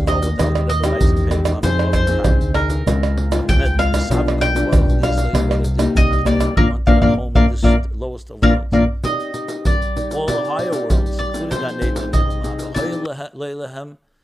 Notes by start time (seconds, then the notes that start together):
Already playing: D#2 A#2 F5
0.07 A#3 D4 G4 D#5, pandeiro, tamborim, shaker
0.23 pandeiro, shaker
0.39 D#2 D#3 G#3 C4 G4, pandeiro, tamborim, shaker, surdo
0.55 pandeiro, tamborim, shaker
0.69 D#5, pandeiro, shaker
0.84 G#3 C4 G4, pandeiro, tamborim, shaker
1.01 E2 D#3, pandeiro, shaker, surdo
1.16 pandeiro, shaker
1.31 G#3 C4 G4, pandeiro, tamborim, shaker
1.45 pandeiro, tamborim, shaker
1.63 F2 F3 C4 D#4 G#4 C5, pandeiro, shaker, surdo
1.79 pandeiro, tamborim, shaker
1.93 C5, pandeiro, tamborim, shaker, surdo
2.07 C4 D#4 G#4, pandeiro, shaker
2.24 C2 C3, pandeiro, tamborim, shaker, surdo
2.41 D2, pandeiro, shaker
2.54 C4 D#4 G#4 A#4, pandeiro, tamborim
2.70 pandeiro, shaker
2.86 C#2 C#3 G#3 C4 F4, pandeiro, tamborim, shaker, surdo
3.03 pandeiro, tamborim, shaker
3.17 pandeiro
3.31 G#3 C4 F4, pandeiro, tamborim, shaker
3.48 C#2 G#2 G5, pandeiro, shaker, surdo
3.66 pandeiro, shaker
3.78 G#3 C4 F4 F5, pandeiro, tamborim, shaker
3.94 pandeiro, tamborim, shaker
4.10 B1 B2 G3 D4 F4, pandeiro, shaker, surdo
4.28 pandeiro, tamborim, shaker
4.41 G5, pandeiro, tamborim, shaker
4.55 G3 D4 F4, pandeiro, shaker
4.72 D2 B2, pandeiro, tamborim, shaker, surdo
4.87 B1, pandeiro, shaker
5.02 G3 D4 F4 F5, pandeiro, tamborim, shaker
5.18 pandeiro, shaker
5.33 C2 C3 A#3 D#4 G4, pandeiro, tamborim, shaker, surdo
5.51 pandeiro, tamborim, shaker
5.64 pandeiro, shaker
5.78 A#3 D#4 G4, pandeiro, tamborim, shaker
5.95 C2 G3 D#5, pandeiro, shaker, surdo
6.13 pandeiro, shaker
6.25 A#3 D#4 G4 D5, pandeiro, tamborim, shaker
6.40 pandeiro, tamborim, shaker
6.57 A#1 A#3 D4 F4 A#4 D5 F5, surdo
6.87 A#1 A#3 D4 F4 A#4 D5 F5, surdo
7.01 A#1 A#3 D4 F4 A#4 D5 F5, surdo
7.35 A#1 A#3 D4 F4 A#4 D5 F5, surdo
7.62 A#1 A#3 D4 F4 A#4 D5 F5, surdo
8.42 A#1 A#3 D4 F4 A#4 D5 F5, surdo
8.72 A#1 A#3 D4 F4 A#4 D5 F5, surdo
9.04 C4 D#4 G4 D5 D#5, pandeiro, shaker, surdo
9.20 pandeiro, shaker
9.34 D#4 G4, pandeiro, shaker
9.48 pandeiro, shaker
9.65 G3 D5, pandeiro, shaker, surdo
9.82 pandeiro, shaker
9.96 D#4 G4 D5, pandeiro, shaker
10.11 pandeiro, shaker
10.28 C4 D#4 G4 D5, pandeiro, shaker, surdo
10.45 pandeiro, shaker
10.59 pandeiro
10.72 D#4 G4 D5, pandeiro, shaker
10.89 G3, pandeiro, shaker, surdo
11.06 pandeiro, shaker
11.19 D5, pandeiro
11.34 C4 D#4 G#4, pandeiro, shaker
11.51 F3 C5, pandeiro, shaker, surdo
11.68 pandeiro, shaker
11.81 C4 D#4 G#4, pandeiro, shaker, surdo
11.96 pandeiro, shaker
12.13 C3 D#5, pandeiro, shaker, surdo
12.30 pandeiro, shaker
12.43 C4 D#4 G#4, pandeiro, shaker
12.59 pandeiro, shaker
12.74 F3 C4 D#4 G#4 D5, pandeiro, shaker, surdo
12.93 pandeiro, shaker